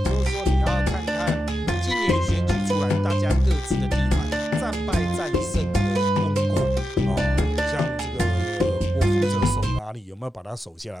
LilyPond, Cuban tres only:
\new Staff \with { instrumentName = "Cuban tres" } { \time 4/4 \key f \dorian \tempo 4 = 147 c''8 g'4 d'8 aes'8 d'4 aes'8 | f'4 c''4 f'8 b'4 c''8 | r8 g'4 d'8 aes'8 d'4 aes'8 | f'4 c''4 f'8 b'4 c''8~ |
c''8 g'4 d'8 aes'8 d'4 aes'8 | f'4 c''4 f'8 b'4 c''8 | }